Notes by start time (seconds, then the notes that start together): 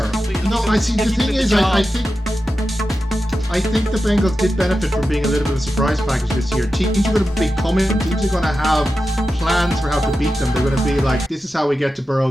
Already playing: A5
0.03 snare, closed hi-hat
0.13 A1 A3, closed hi-hat, open hi-hat
0.24 A1, snare, closed hi-hat
0.34 kick, snare, closed hi-hat, open hi-hat
0.45 A3, closed hi-hat
0.56 A1, closed hi-hat, open hi-hat
0.67 A1 A3, closed hi-hat
0.77 kick, closed hi-hat
0.88 closed hi-hat
0.98 A1 A3, closed hi-hat, open hi-hat
1.09 A1, closed hi-hat
1.20 A3, kick, snare, closed hi-hat
1.31 closed hi-hat
1.41 A1, closed hi-hat, open hi-hat
1.52 A1 A3, closed hi-hat
1.62 kick, closed hi-hat
1.73 A3, closed hi-hat
1.84 A1, closed hi-hat, open hi-hat
1.94 A1, snare, closed hi-hat
2.05 A3, kick, snare, closed hi-hat
2.16 closed hi-hat
2.26 A1 A3, snare, closed hi-hat, open hi-hat
2.37 A1, closed hi-hat
2.47 kick, closed hi-hat
2.58 A3, snare, closed hi-hat
2.69 A1, closed hi-hat, open hi-hat
2.79 A1 A3, closed hi-hat
2.89 kick, snare, closed hi-hat
3.01 closed hi-hat
3.11 A1 A3, closed hi-hat, open hi-hat
3.22 A1, closed hi-hat
3.33 A3, kick, closed hi-hat
3.43 snare, closed hi-hat
3.54 A1, closed hi-hat, open hi-hat
3.64 A1 A3, snare, closed hi-hat
3.75 kick, snare, closed hi-hat, open hi-hat
3.86 A3, closed hi-hat
3.96 A1, closed hi-hat, open hi-hat
4.07 A1, closed hi-hat
4.18 A3, kick, closed hi-hat
4.28 closed hi-hat
4.39 A1 A3, closed hi-hat, open hi-hat
4.50 A1, closed hi-hat
4.60 kick, snare, closed hi-hat
4.71 A3, closed hi-hat
4.82 A1, closed hi-hat, open hi-hat
4.92 A1 A3, closed hi-hat
5.03 kick, closed hi-hat
5.14 closed hi-hat
5.24 A1 A3, closed hi-hat, open hi-hat
5.34 A1 G5, snare, closed hi-hat
5.45 A3, kick, snare, closed hi-hat
5.56 closed hi-hat
5.66 A1, snare, closed hi-hat, open hi-hat
5.77 A1 A3, closed hi-hat
5.88 kick, closed hi-hat
5.98 A3, snare, closed hi-hat
6.09 A1, closed hi-hat, open hi-hat
6.20 A1, closed hi-hat
6.30 A3, kick, snare, closed hi-hat
6.41 closed hi-hat
6.52 A1 A3, closed hi-hat, open hi-hat
6.63 A1, closed hi-hat
6.73 kick, closed hi-hat
6.83 A3, snare, closed hi-hat
6.94 A1, closed hi-hat, open hi-hat
7.05 A1 A3, snare, closed hi-hat
7.16 kick, snare, closed hi-hat, open hi-hat
7.26 closed hi-hat
7.37 A1 A3, closed hi-hat, open hi-hat
7.48 A1, closed hi-hat
7.58 A3, kick, closed hi-hat
7.69 closed hi-hat
7.79 A1, closed hi-hat, open hi-hat
7.90 A1 A3, closed hi-hat
8.00 kick, snare, closed hi-hat
8.11 A3, closed hi-hat
8.22 A1, closed hi-hat, open hi-hat
8.32 A1, closed hi-hat
8.43 A3, kick, closed hi-hat
8.54 closed hi-hat
8.64 A1 A3, closed hi-hat, open hi-hat
8.75 A1, snare, closed hi-hat
8.86 kick, snare, closed hi-hat
8.96 A3, closed hi-hat
9.07 A1, snare, closed hi-hat, open hi-hat
9.18 A1 A3, closed hi-hat
9.28 kick, closed hi-hat, riser
9.39 snare, closed hi-hat
9.50 A1 A3, closed hi-hat, open hi-hat
9.60 A1, closed hi-hat
9.70 A3, kick, snare, closed hi-hat
9.82 closed hi-hat
9.92 A1, closed hi-hat, open hi-hat
10.03 A1 A3, closed hi-hat
10.13 kick, closed hi-hat
10.24 A3, snare, closed hi-hat
10.34 A1, closed hi-hat, open hi-hat
10.45 A1, snare, closed hi-hat
10.55 A3, kick, snare, closed hi-hat, open hi-hat
10.67 closed hi-hat
10.77 A1 A3, closed hi-hat, open hi-hat
10.88 A1, closed hi-hat
10.98 kick, closed hi-hat
11.09 A3, closed hi-hat
11.20 A1, closed hi-hat, open hi-hat